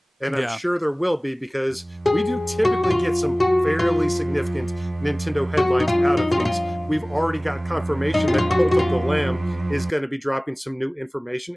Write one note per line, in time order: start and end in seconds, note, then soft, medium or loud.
1.73 6.99 F2 soft
2.06 2.64 G#4 medium
2.65 2.82 F#4 medium
2.84 2.90 F#4 soft
2.90 3.40 F4 medium
3.40 3.76 F#4 medium
3.79 4.74 F4 medium
5.57 5.80 F#4 medium
5.80 5.87 D#4 soft
5.88 6.17 F4 medium
6.17 6.31 D#4 medium
6.32 6.38 F4 medium
6.40 6.45 D#4 medium
6.45 7.25 F4 medium
6.99 9.90 F2 medium
8.14 8.27 D#4 medium
8.28 8.33 F4 medium
8.34 8.38 D#4 medium
8.38 8.49 F4 medium
8.51 8.70 F#4 medium
8.71 8.78 F#4 medium
8.79 9.90 F4 medium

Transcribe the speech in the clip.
And Yeah. I'm sure there will be because we do typically get some fairly significant Nintendo headlines out of these. We've already got confirmation that Cult of the Lamb is going to be dropping some new information.